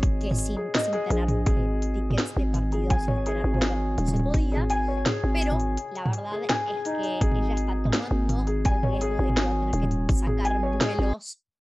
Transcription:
Already playing: G#1 G#4 C#5 D#5
0.03 kick, closed hi-hat
0.21 closed hi-hat
0.31 mid tom
0.39 closed hi-hat
0.57 G#4
0.75 D#5, snare, closed hi-hat, mid tom
0.93 G#4, closed hi-hat
1.10 A#1 G#4, closed hi-hat
1.28 closed hi-hat, mid tom
1.46 G#1 G#4, kick, closed hi-hat
1.57 mid tom
1.82 closed hi-hat
2.10 mid tom
2.18 snare, closed hi-hat
2.37 G#1
2.54 closed hi-hat, mid tom
2.72 G#4, closed hi-hat
2.90 G#5, kick, closed hi-hat
3.08 C#5, mid tom
3.26 G#4, closed hi-hat
3.44 G#1
3.54 mid tom
3.62 snare, closed hi-hat
3.98 D#1, closed hi-hat
4.08 mid tom
4.14 closed hi-hat, mid tom
4.20 mid tom
4.34 G#1, kick, closed hi-hat
4.52 G#4
4.57 mid tom
4.70 G#5, closed hi-hat
4.88 C#5
5.06 G#4, snare, closed hi-hat, mid tom
5.24 G#1
5.42 closed hi-hat
5.52 mid tom
5.60 closed hi-hat
5.77 closed hi-hat
5.95 closed hi-hat
6.06 mid tom
6.13 closed hi-hat
6.32 G#4
6.49 G#5, snare, closed hi-hat, mid tom
6.68 G#4
6.85 D#4, closed hi-hat
7.03 closed hi-hat
7.21 G#1 G#4, kick, closed hi-hat
7.31 mid tom
7.57 closed hi-hat
7.85 mid tom
7.93 snare, closed hi-hat
8.11 G#1
8.29 closed hi-hat, mid tom
8.47 G#4, closed hi-hat
8.65 G#5, kick, closed hi-hat
8.83 C#5, mid tom
9.01 G#4, closed hi-hat
9.19 G#1
9.29 mid tom
9.37 snare, closed hi-hat
9.73 D#1, closed hi-hat
9.83 mid tom
9.91 closed hi-hat
10.09 G#1, kick, closed hi-hat
10.27 G#4, mid tom
10.45 G#5, closed hi-hat
10.63 C#5
10.81 G#4, snare, closed hi-hat, mid tom
10.99 G#1

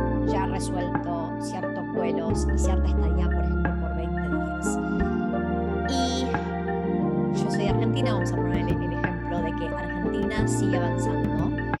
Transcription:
Already playing: A#1 A3 C4 D4 F4 G4 C5 A5
0.28 A4
0.80 claves
0.95 cross-stick
1.63 D5, claves
1.94 A3 C4 D4 G4 A4
2.26 C#2 G#3
2.30 F3 D#4 F4 G#4 F5
2.49 claves
2.64 C#5
2.98 G#4
3.31 claves
3.65 cross-stick
4.17 claves
4.32 D#4
4.64 G#3 C4 D#4 G#4
4.96 D#2 G3 A#3 G4, claves
5.01 D4 F4 G4 A#4
5.33 D5
5.67 G4
5.85 claves
6.34 cross-stick
6.68 claves
6.84 G3 A#3 D4 F4
7.00 D3 G3 A#3 D#4 F4
7.36 G4
7.54 claves
7.65 A#1 A3 C4 D4 A5
7.69 D4 F4 A4
8.03 C5
8.21 claves
8.37 A4
8.54 high conga
8.70 low conga
9.04 cross-stick, claves
9.38 high conga
9.72 D5
9.89 claves
10.03 A3 C4 D4 G4 A4
10.23 high conga
10.35 A#1 A3 C4
10.39 D4 F4 A4
10.73 C5, claves
11.06 A4
11.24 high conga
11.39 low conga
11.58 claves
11.74 cross-stick

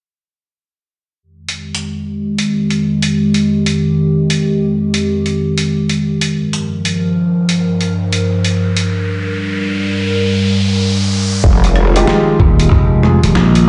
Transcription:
1.23 F2 D#3 G#3 G4
1.49 closed hi-hat
1.75 closed hi-hat
2.38 closed hi-hat
2.70 closed hi-hat
3.02 closed hi-hat
3.34 closed hi-hat
3.66 closed hi-hat
4.30 closed hi-hat
4.94 closed hi-hat
5.26 closed hi-hat
5.58 closed hi-hat
5.89 closed hi-hat
6.21 closed hi-hat
6.33 G2 F3 A#4, riser
6.53 closed hi-hat
6.85 closed hi-hat
7.49 closed hi-hat
7.81 closed hi-hat
8.13 closed hi-hat
8.45 closed hi-hat
8.77 closed hi-hat
8.89 G3
11.44 F1 D#3 F3 G#3 G4, kick
11.64 closed hi-hat
11.76 cross-stick
11.96 G#3 D#4 F4 G4, closed hi-hat
12.07 snare
12.40 D#1, kick
12.60 closed hi-hat
12.72 F1, kick
13.03 G#3 D#4 F4 G#4, cross-stick
13.23 D#1, closed hi-hat
13.35 A#1, snare
13.55 closed hi-hat

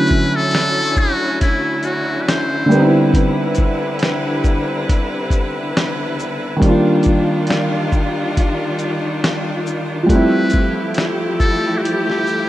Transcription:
Already playing: D3 F#3 A3 C#4 E4 B4
0.07 kick, closed hi-hat, shaker
0.36 A4
0.51 snare, closed hi-hat
0.96 F#4, kick, shaker
1.41 E4, kick, closed hi-hat
1.83 F#4, closed hi-hat, shaker
2.22 B4
2.29 C5, snare, closed hi-hat
2.66 D3 G3
2.71 C3 B3 B4, shaker
2.75 C4 D#4
2.85 E4
3.14 kick, closed hi-hat
3.55 kick, closed hi-hat, shaker
3.99 snare, closed hi-hat
4.44 kick, shaker
4.89 kick, closed hi-hat
5.30 kick, closed hi-hat, shaker
5.77 snare, closed hi-hat
6.19 shaker
6.57 D#3 G3
6.62 D#3 G3 A#3 D4 F4, kick, closed hi-hat
6.69 F4
7.03 kick, closed hi-hat, shaker
7.47 snare, closed hi-hat
7.92 kick, shaker
8.37 kick, closed hi-hat
8.79 closed hi-hat, shaker
9.24 snare, closed hi-hat
9.67 shaker
10.03 F3 G3
10.09 F3 A3 C4 E4 G4 B4, kick, closed hi-hat
10.15 E4
10.50 kick, closed hi-hat, shaker
10.94 snare, closed hi-hat
11.40 A4, kick, shaker
11.78 F#4
11.82 G4, closed hi-hat
12.10 snare
12.27 shaker

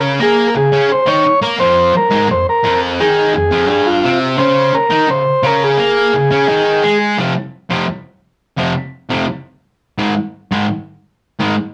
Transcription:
Already playing: C#3 C#4
0.19 A#3 G#4 A#4
0.47 A#4
0.55 C#3 G#4
0.72 C#3 C#4
0.90 C5, muted distorted electric guitar stroke
1.06 D#3 D#4 C#5
1.25 muted distorted electric guitar stroke
1.42 A#3 A#4
1.59 F2 F3 C5
1.94 A#4, muted distorted electric guitar stroke
2.11 G#2 G#3
2.29 F2 C5
2.49 A#4
2.64 F2 F3
3.00 D#3 D#4 G#4
3.33 F2 G#4
3.51 F2 F3
3.69 G2 G3 G#4
3.86 F4
4.04 C3 C4
4.38 C#3 C#4 C5
4.74 A#4, muted distorted electric guitar stroke
4.90 D#3 D#4
5.08 C#3 C5
5.43 C#3 C#4 A#4
5.64 G#4
5.78 A#3 A#4
6.13 C#3
6.31 C#3 C#4
6.48 D#3 D#4
6.83 G#3 G#4
7.18 F2 C3 F3
7.70 F2 C3 F3
8.57 F2 C3 F3
9.10 F2 C3 F3
9.98 G#2 D#3 G#3
10.51 G#2 D#3 G#3
11.40 G#2 D#3 G#3

